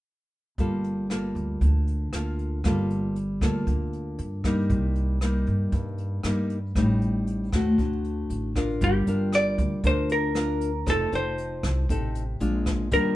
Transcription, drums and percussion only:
0.58 kick, closed hi-hat
0.84 closed hi-hat
1.10 cross-stick, closed hi-hat
1.36 closed hi-hat
1.61 kick, closed hi-hat
1.87 closed hi-hat
2.13 cross-stick, closed hi-hat
2.39 closed hi-hat
2.64 kick, cross-stick, closed hi-hat
2.90 closed hi-hat
3.16 closed hi-hat
3.41 kick, cross-stick, closed hi-hat
3.67 kick, closed hi-hat
3.93 closed hi-hat
4.19 closed hi-hat
4.44 kick, cross-stick, closed hi-hat
4.70 kick, closed hi-hat
4.96 closed hi-hat
5.21 cross-stick, closed hi-hat
5.47 closed hi-hat
5.72 kick, closed hi-hat
5.98 closed hi-hat
6.24 cross-stick, closed hi-hat
6.50 closed hi-hat
6.75 kick, cross-stick, closed hi-hat
7.02 closed hi-hat
7.27 closed hi-hat
7.53 kick, cross-stick, closed hi-hat
7.78 kick, closed hi-hat
8.04 closed hi-hat
8.30 closed hi-hat
8.55 kick, cross-stick, closed hi-hat
8.81 kick, closed hi-hat
9.07 closed hi-hat
9.33 cross-stick, closed hi-hat
9.58 kick, closed hi-hat
9.84 kick, closed hi-hat
10.09 closed hi-hat
10.35 cross-stick, closed hi-hat
10.61 closed hi-hat
10.87 kick, cross-stick, closed hi-hat
11.13 closed hi-hat
11.38 closed hi-hat
11.64 cross-stick, closed hi-hat
11.89 kick, closed hi-hat
12.15 closed hi-hat
12.41 closed hi-hat
12.66 kick, cross-stick, closed hi-hat
12.92 kick, closed hi-hat

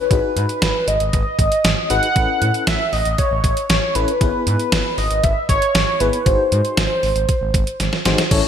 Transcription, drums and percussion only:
0.11 kick, closed hi-hat
0.37 closed hi-hat
0.49 closed hi-hat
0.62 snare, closed hi-hat
0.88 closed hi-hat
1.00 closed hi-hat
1.13 kick, closed hi-hat
1.39 kick, closed hi-hat
1.52 closed hi-hat
1.64 snare, closed hi-hat
1.90 closed hi-hat
2.03 closed hi-hat
2.16 kick, closed hi-hat
2.42 closed hi-hat
2.54 closed hi-hat
2.67 snare, closed hi-hat
2.93 open hi-hat
3.05 closed hi-hat
3.18 kick, closed hi-hat
3.44 kick, closed hi-hat
3.57 closed hi-hat
3.70 snare, closed hi-hat
3.95 closed hi-hat
4.08 closed hi-hat
4.21 kick, closed hi-hat
4.47 closed hi-hat
4.59 closed hi-hat
4.72 snare, closed hi-hat
4.98 open hi-hat
5.11 closed hi-hat
5.24 kick, closed hi-hat
5.49 kick, closed hi-hat
5.62 closed hi-hat
5.75 snare, closed hi-hat
6.00 closed hi-hat
6.13 closed hi-hat
6.26 kick, closed hi-hat
6.52 closed hi-hat
6.65 closed hi-hat
6.77 snare, closed hi-hat
7.03 open hi-hat
7.16 closed hi-hat
7.29 kick, closed hi-hat
7.54 kick, closed hi-hat
7.67 closed hi-hat
7.80 snare, closed hi-hat
7.93 snare
8.05 snare, closed hi-hat
8.18 snare, closed hi-hat
8.31 kick, closed hi-hat, crash

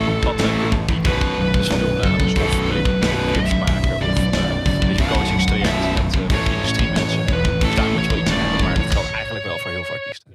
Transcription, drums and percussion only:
0.23 kick
0.39 snare, open hi-hat
0.72 kick
0.89 kick
1.05 kick, open hi-hat
1.21 kick
1.54 kick
1.70 snare, open hi-hat
2.03 kick
2.20 kick
2.35 kick, open hi-hat
2.53 kick
2.85 kick
3.02 snare, open hi-hat
3.35 kick
3.51 kick
3.67 kick, open hi-hat
3.84 kick
4.17 kick
4.33 snare, open hi-hat
4.66 kick
4.82 kick
4.98 kick, open hi-hat
5.15 kick
5.48 kick
5.64 snare, open hi-hat
5.97 kick
6.14 kick
6.30 kick, open hi-hat
6.46 kick
6.79 kick
6.96 snare, open hi-hat
7.28 kick
7.45 kick
7.61 kick, open hi-hat
7.77 kick
8.10 kick
8.26 snare, open hi-hat
8.59 kick
8.76 kick
8.91 kick, crash

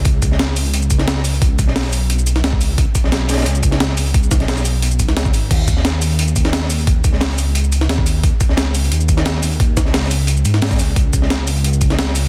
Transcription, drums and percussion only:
0.05 kick, closed hi-hat
0.22 kick, closed hi-hat, shaker
0.32 snare
0.39 snare, closed hi-hat
0.57 closed hi-hat, open hi-hat, shaker
0.65 closed hi-hat
0.74 closed hi-hat
0.82 shaker
0.90 kick, closed hi-hat, shaker
0.98 snare, closed hi-hat
1.08 snare, closed hi-hat
1.17 snare
1.24 closed hi-hat, open hi-hat, shaker
1.34 closed hi-hat
1.42 kick, closed hi-hat
1.59 kick, closed hi-hat, shaker
1.67 snare
1.76 snare, closed hi-hat, open hi-hat
1.84 snare
1.93 closed hi-hat, open hi-hat, shaker
2.10 closed hi-hat
2.19 shaker
2.27 closed hi-hat, shaker
2.36 snare, closed hi-hat
2.44 snare, closed hi-hat
2.53 kick
2.61 closed hi-hat, open hi-hat, shaker
2.78 kick, closed hi-hat
2.95 kick, closed hi-hat, shaker
3.04 snare
3.12 snare, closed hi-hat
3.29 snare, closed hi-hat, open hi-hat, shaker
3.33 snare, closed hi-hat
3.38 snare, closed hi-hat
3.42 snare, closed hi-hat
3.46 closed hi-hat
3.55 shaker
3.63 kick, closed hi-hat, shaker
3.71 snare, closed hi-hat
3.80 snare, closed hi-hat
3.89 snare
3.97 closed hi-hat, open hi-hat, shaker
4.06 closed hi-hat
4.14 kick, closed hi-hat
4.23 shaker
4.31 kick, snare, closed hi-hat, shaker
4.40 snare, closed hi-hat
4.48 snare, closed hi-hat, open hi-hat
4.57 snare, shaker
4.65 closed hi-hat, open hi-hat, shaker
4.82 closed hi-hat
4.91 shaker
4.99 kick, closed hi-hat, shaker
5.08 snare, closed hi-hat
5.17 snare, closed hi-hat
5.25 kick, shaker
5.34 closed hi-hat, open hi-hat, shaker
5.51 kick, closed hi-hat, crash
5.68 kick, closed hi-hat, shaker
5.77 snare
5.85 snare, closed hi-hat
6.02 closed hi-hat, open hi-hat, shaker
6.11 closed hi-hat
6.19 closed hi-hat
6.28 shaker
6.36 kick, closed hi-hat, shaker
6.45 snare, closed hi-hat
6.53 snare, closed hi-hat
6.62 snare
6.70 closed hi-hat, open hi-hat, shaker
6.78 closed hi-hat
6.87 kick, closed hi-hat
7.04 kick, closed hi-hat, shaker
7.12 snare
7.21 snare, closed hi-hat, open hi-hat
7.30 snare
7.38 closed hi-hat, open hi-hat, shaker
7.55 closed hi-hat
7.64 shaker
7.72 closed hi-hat, shaker
7.81 snare, closed hi-hat
7.89 snare, closed hi-hat
7.98 kick
8.06 closed hi-hat, open hi-hat, shaker
8.23 kick, closed hi-hat
8.41 kick, closed hi-hat, shaker
8.49 snare
8.57 snare, closed hi-hat
8.75 closed hi-hat, open hi-hat, shaker
8.84 closed hi-hat
8.92 closed hi-hat
9.01 shaker
9.08 kick, closed hi-hat, shaker
9.17 snare, closed hi-hat
9.25 snare, closed hi-hat
9.35 snare
9.42 closed hi-hat, open hi-hat, shaker
9.51 closed hi-hat
9.60 kick, closed hi-hat
9.77 kick, snare, closed hi-hat, shaker
9.85 snare
9.94 snare, closed hi-hat, open hi-hat
10.03 snare
10.11 closed hi-hat, open hi-hat, shaker
10.27 closed hi-hat
10.37 shaker
10.45 closed hi-hat, shaker
10.54 snare, closed hi-hat
10.62 snare, closed hi-hat
10.66 snare, closed hi-hat
10.71 kick, snare, closed hi-hat, shaker
10.76 snare, closed hi-hat, open hi-hat, shaker
10.80 closed hi-hat
10.96 kick, closed hi-hat
11.13 kick, closed hi-hat, shaker
11.22 snare
11.30 snare, closed hi-hat
11.47 closed hi-hat, open hi-hat, shaker
11.56 closed hi-hat
11.64 closed hi-hat
11.73 shaker
11.81 kick, closed hi-hat, shaker
11.90 snare, closed hi-hat
11.99 snare, closed hi-hat
12.07 snare
12.15 closed hi-hat, open hi-hat, shaker
12.24 closed hi-hat

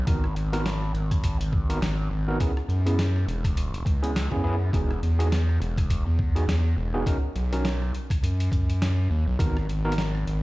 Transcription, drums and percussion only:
0.07 kick, closed hi-hat
0.24 cross-stick
0.36 closed hi-hat
0.53 closed hi-hat
0.66 snare, closed hi-hat
0.82 cross-stick
0.95 closed hi-hat
1.11 kick, cross-stick, closed hi-hat
1.24 kick, closed hi-hat
1.41 closed hi-hat
1.53 kick
1.70 closed hi-hat
1.82 snare, closed hi-hat
2.40 kick, closed hi-hat
2.57 cross-stick
2.70 closed hi-hat
2.87 closed hi-hat
2.99 snare, closed hi-hat
3.16 cross-stick
3.28 closed hi-hat
3.44 kick, cross-stick, closed hi-hat
3.57 closed hi-hat
3.74 closed hi-hat
3.86 kick, closed hi-hat
4.04 closed hi-hat
4.16 snare, closed hi-hat
4.32 kick
4.73 kick, closed hi-hat
4.91 cross-stick
5.03 closed hi-hat
5.20 closed hi-hat
5.32 snare, closed hi-hat
5.49 cross-stick
5.62 closed hi-hat
5.77 kick, cross-stick, closed hi-hat
5.90 kick, closed hi-hat
6.19 kick
6.36 closed hi-hat
6.49 snare, closed hi-hat
7.06 kick, closed hi-hat
7.36 closed hi-hat
7.53 closed hi-hat
7.65 snare, closed hi-hat
7.82 cross-stick
7.95 closed hi-hat
8.10 kick, cross-stick, closed hi-hat
8.24 closed hi-hat
8.40 closed hi-hat
8.52 kick, closed hi-hat
8.70 closed hi-hat
8.82 snare, closed hi-hat
9.39 kick, closed hi-hat
9.57 cross-stick
9.69 closed hi-hat
9.92 closed hi-hat
9.98 snare, closed hi-hat
10.15 cross-stick
10.27 closed hi-hat

